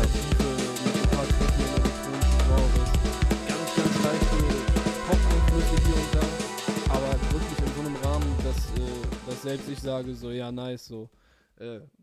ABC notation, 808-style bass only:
X:1
M:4/4
L:1/16
Q:"Swing 16ths" 1/4=165
K:Em
V:1 name="808-style bass" clef=bass
E,,, z12 z E,,,2 | E,,, z6 z B,,,3 B,,, G,,,2 E,,, E,,, | D,,, z12 z D,,,2 | D,,, z6 z A,,,3 A,,, F,,,2 D,,, D,,, |
G,,, z12 z G,,,2 | G,,, z6 z D,,3 D,, B,,,2 G,,, G,,, | A,,, z12 z A,,,2 | A,,, z8 z E,,, C,, z2 E,,,2 |]